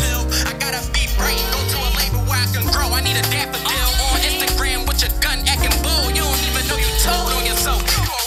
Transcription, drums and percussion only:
0.11 closed hi-hat
0.29 closed hi-hat
0.47 finger snap, closed hi-hat
0.65 closed hi-hat
0.83 kick, closed hi-hat
1.02 kick, closed hi-hat
1.20 closed hi-hat
1.39 closed hi-hat
1.57 closed hi-hat
1.75 kick
1.93 finger snap, closed hi-hat
2.12 kick, closed hi-hat
2.30 closed hi-hat
2.67 kick, closed hi-hat
2.85 closed hi-hat
3.03 closed hi-hat
3.21 closed hi-hat
3.39 finger snap, closed hi-hat
3.58 closed hi-hat
3.76 kick, closed hi-hat
3.94 kick, closed hi-hat
4.13 kick, closed hi-hat
4.32 closed hi-hat
4.49 kick, closed hi-hat
4.86 finger snap, closed hi-hat
5.04 kick, closed hi-hat
5.22 closed hi-hat
5.59 kick, closed hi-hat
5.78 closed hi-hat
5.96 closed hi-hat
6.14 closed hi-hat
6.32 finger snap, closed hi-hat
6.50 closed hi-hat
6.69 kick, closed hi-hat
6.87 kick, closed hi-hat
7.06 closed hi-hat
7.24 closed hi-hat
7.42 closed hi-hat
7.60 kick
7.79 finger snap, closed hi-hat
7.97 kick, closed hi-hat

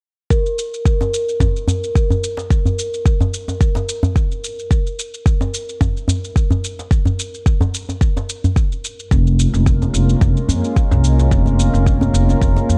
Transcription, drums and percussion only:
0.30 kick, shaker
0.46 shaker
0.59 shaker
0.74 shaker
0.85 kick, shaker
1.01 djembe tone, shaker
1.14 shaker
1.29 shaker
1.40 kick, djembe bass, shaker
1.56 shaker
1.68 djembe bass, shaker
1.84 shaker
1.95 kick, shaker
2.10 djembe bass, shaker
2.24 shaker
2.37 djembe slap, shaker
2.51 kick, shaker
2.66 djembe bass, shaker
2.79 shaker
2.94 shaker
3.06 kick, shaker
3.20 djembe tone, djembe bass, shaker
3.34 shaker
3.48 djembe tone, shaker
3.61 kick, shaker
3.75 djembe slap, djembe tone, shaker
3.89 shaker
4.03 djembe bass, shaker
4.16 kick, shaker
4.32 shaker
4.44 shaker
4.59 shaker
4.71 kick, shaker
4.87 shaker
4.99 shaker
5.14 shaker
5.26 kick, shaker
5.41 djembe tone, shaker
5.54 shaker
5.69 shaker
5.81 kick, djembe bass, shaker
5.97 shaker
6.08 djembe bass, shaker
6.24 shaker
6.36 kick, shaker
6.51 djembe bass, shaker
6.64 shaker
6.79 djembe slap, shaker
6.91 kick, shaker
7.05 djembe bass, shaker
7.19 shaker
7.34 shaker
7.46 kick, shaker
7.61 djembe tone, djembe bass, shaker
7.74 shaker
7.89 djembe tone, shaker
8.01 kick, shaker
8.17 djembe slap, djembe tone, shaker
8.29 shaker
8.44 djembe bass, shaker
8.56 kick, shaker
8.72 shaker
8.84 shaker
9.00 shaker
9.11 kick, shaker
9.27 shaker
9.39 shaker
9.54 shaker
9.66 kick, shaker
9.82 djembe tone, shaker
9.94 shaker
10.09 shaker
10.21 kick, djembe bass, shaker
10.37 shaker
10.49 djembe bass, shaker
10.64 shaker
10.76 kick, shaker
10.92 djembe bass, shaker
11.04 shaker
11.19 djembe slap, shaker
11.31 kick, shaker
11.46 djembe bass, shaker
11.59 shaker
11.74 shaker
11.86 kick, shaker
12.01 djembe tone, djembe bass, shaker
12.15 shaker
12.29 djembe tone, shaker
12.41 kick, shaker
12.56 djembe slap, djembe tone, shaker
12.70 shaker

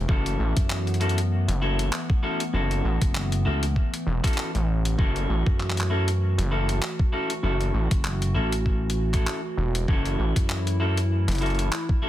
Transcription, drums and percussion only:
0.09 kick
0.26 closed hi-hat
0.57 kick, closed hi-hat
0.70 clap
0.87 closed hi-hat
0.94 closed hi-hat
1.01 closed hi-hat
1.09 closed hi-hat
1.18 closed hi-hat
1.49 closed hi-hat
1.79 closed hi-hat
1.93 clap
2.10 kick
2.40 closed hi-hat
2.71 closed hi-hat
3.02 kick, closed hi-hat
3.15 clap
3.32 closed hi-hat
3.63 closed hi-hat
3.76 kick
3.94 closed hi-hat
4.24 kick, clap, closed hi-hat
4.27 closed hi-hat
4.33 closed hi-hat
4.38 clap
4.55 closed hi-hat
4.85 closed hi-hat
4.99 kick
5.16 closed hi-hat
5.46 kick
5.60 clap
5.70 clap
5.77 clap, closed hi-hat
6.08 closed hi-hat
6.39 closed hi-hat
6.69 closed hi-hat
6.82 clap
6.99 kick
7.30 closed hi-hat
7.61 closed hi-hat
7.91 kick, closed hi-hat
8.04 clap
8.22 closed hi-hat
8.53 closed hi-hat
8.66 kick
8.90 closed hi-hat
9.14 kick, clap, closed hi-hat
9.27 clap
9.75 closed hi-hat
9.88 kick
10.06 closed hi-hat
10.36 kick, closed hi-hat
10.49 clap
10.67 closed hi-hat
10.97 closed hi-hat
11.28 closed hi-hat
11.32 closed hi-hat
11.35 closed hi-hat
11.38 closed hi-hat
11.42 closed hi-hat
11.46 closed hi-hat
11.50 closed hi-hat
11.55 closed hi-hat
11.59 closed hi-hat
11.72 clap
11.89 kick

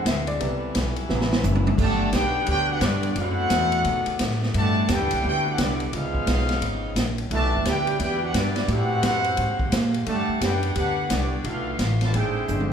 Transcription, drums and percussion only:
0.06 snare, hi-hat pedal, ride
0.27 ride
0.40 ride
0.75 snare, hi-hat pedal, ride
0.96 ride
1.09 snare
1.21 snare
1.32 snare
1.44 hi-hat pedal, high tom
1.55 high tom
1.67 high tom
1.78 kick, crash
2.13 snare, hi-hat pedal, ride
2.46 ride
2.81 snare, hi-hat pedal, ride
3.03 ride
3.16 ride
3.50 snare, hi-hat pedal, ride
3.72 ride
3.84 ride
4.06 ride
4.19 snare, hi-hat pedal, ride
4.31 snare
4.43 snare
4.54 ride
4.88 snare, hi-hat pedal, ride
5.11 ride
5.58 snare, hi-hat pedal, ride
5.80 ride
5.93 ride
6.15 kick
6.27 snare, hi-hat pedal, ride
6.39 snare
6.49 snare, ride
6.62 ride
6.96 snare, hi-hat pedal, ride
7.18 ride
7.31 ride
7.65 snare, hi-hat pedal, ride
7.87 ride
8.00 ride
8.34 snare, hi-hat pedal, ride
8.56 snare, ride
8.68 ride
9.03 snare, hi-hat pedal, ride
9.24 ride
9.37 ride
9.59 kick
9.72 snare, hi-hat pedal, ride
9.94 ride
10.06 ride
10.41 snare, hi-hat pedal, ride
10.63 ride
10.76 ride
11.10 snare, hi-hat pedal, ride
11.44 ride
11.79 snare, hi-hat pedal, ride
12.01 snare, ride
12.14 ride
12.48 hi-hat pedal, high tom
12.60 high tom

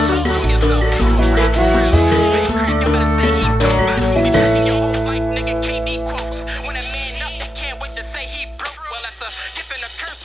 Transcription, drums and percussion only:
0.06 high conga
0.25 cowbell, high conga, claves
0.44 high conga
0.62 cowbell, high conga
0.81 high conga, claves
0.99 cowbell, high conga
1.18 high conga
1.37 cowbell, high conga, claves
1.55 high conga
1.74 cowbell, high conga
1.93 high conga
2.12 cowbell, high conga, low conga, claves
2.30 high conga
2.49 cowbell, high conga
2.68 claves
2.86 cowbell, high conga
3.05 high conga
3.23 cowbell, high conga, claves
3.42 high conga
3.60 cowbell, high conga
3.79 high conga, claves
3.97 cowbell, high conga
4.16 high conga
4.34 low bongo, low conga, claves

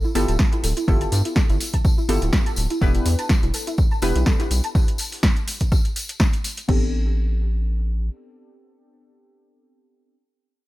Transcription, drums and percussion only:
0.04 tambourine
0.15 cross-stick, open hi-hat, tambourine
0.28 closed hi-hat, tambourine
0.39 kick, snare, tambourine
0.52 closed hi-hat, tambourine
0.64 open hi-hat, tambourine
0.77 closed hi-hat, tambourine
0.88 kick, tambourine
1.01 closed hi-hat, tambourine
1.12 open hi-hat, tambourine
1.25 closed hi-hat, tambourine
1.36 kick, snare, tambourine
1.50 closed hi-hat, tambourine
1.60 open hi-hat, tambourine
1.74 kick, closed hi-hat, tambourine
1.84 kick, tambourine
1.98 tambourine
2.09 open hi-hat, tambourine
2.22 closed hi-hat, tambourine
2.33 kick, snare, tambourine
2.46 closed hi-hat, tambourine
2.56 open hi-hat, tambourine
2.70 closed hi-hat, tambourine
2.82 kick, tambourine
2.94 closed hi-hat, tambourine
3.06 open hi-hat, tambourine
3.19 closed hi-hat, tambourine
3.29 kick, snare, tambourine
3.43 closed hi-hat, tambourine
3.54 open hi-hat, tambourine
3.67 closed hi-hat, tambourine
3.78 kick, tambourine
3.91 tambourine
4.02 cross-stick, open hi-hat, tambourine
4.15 closed hi-hat, tambourine
4.26 kick, snare, tambourine
4.40 closed hi-hat, tambourine
4.51 open hi-hat, tambourine
4.64 closed hi-hat, tambourine
4.75 kick, tambourine
4.88 closed hi-hat, tambourine
4.98 open hi-hat, tambourine
5.12 open hi-hat, tambourine
5.23 kick, snare, tambourine
5.36 closed hi-hat, tambourine
5.48 open hi-hat, tambourine
5.60 kick, closed hi-hat, tambourine
5.72 kick, cross-stick, tambourine
5.85 closed hi-hat, tambourine
5.96 open hi-hat, tambourine
6.09 closed hi-hat, tambourine
6.20 kick, snare, tambourine
6.33 closed hi-hat, tambourine
6.44 open hi-hat, tambourine
6.57 closed hi-hat, tambourine
6.69 kick, crash

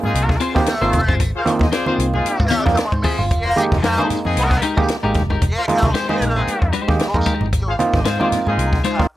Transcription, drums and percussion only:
0.04 low conga
0.15 closed hi-hat
0.29 kick, snare
0.40 closed hi-hat
0.56 kick, snare, high conga
0.66 snare, closed hi-hat
0.93 kick, closed hi-hat, high conga
1.09 kick, low conga
1.20 kick, closed hi-hat
1.46 closed hi-hat, high conga
1.59 kick, snare, high conga
1.72 snare, closed hi-hat
1.86 muted conga, high conga
2.00 closed hi-hat
2.14 low conga
2.26 closed hi-hat, muted conga
2.40 kick
2.51 closed hi-hat, high conga
2.66 kick, snare, high conga
2.77 snare, closed hi-hat
2.92 kick, muted conga
3.04 kick, open hi-hat, high conga
3.19 low conga
3.30 kick, closed hi-hat, muted conga
3.46 muted conga
3.57 closed hi-hat, high conga
3.72 kick, snare, high conga
3.84 snare, closed hi-hat, muted conga
3.99 high conga
4.10 snare, closed hi-hat, low conga
4.25 low conga
4.37 closed hi-hat, muted conga
4.51 kick, snare, muted conga
4.62 closed hi-hat
4.78 kick, high conga
4.88 snare, closed hi-hat, muted conga
5.14 kick, snare, closed hi-hat, high conga
5.30 kick, low conga
5.42 kick, closed hi-hat
5.68 closed hi-hat, high conga
5.83 kick, snare, high conga
5.95 snare, closed hi-hat, muted conga
6.09 muted conga, high conga
6.21 closed hi-hat, low conga
6.36 low conga
6.48 closed hi-hat, muted conga
6.62 kick
6.73 closed hi-hat
6.88 kick, snare, high conga
6.99 snare, closed hi-hat
7.14 kick
7.26 kick, closed hi-hat, high conga
7.41 low conga
7.53 kick, closed hi-hat, muted conga
7.79 closed hi-hat, high conga
7.94 kick, snare, high conga
8.05 snare, closed hi-hat, muted conga
8.21 high conga
8.32 snare, closed hi-hat, low conga
8.47 low conga
8.59 closed hi-hat
8.73 kick, snare
8.84 closed hi-hat
9.00 kick, snare, high conga

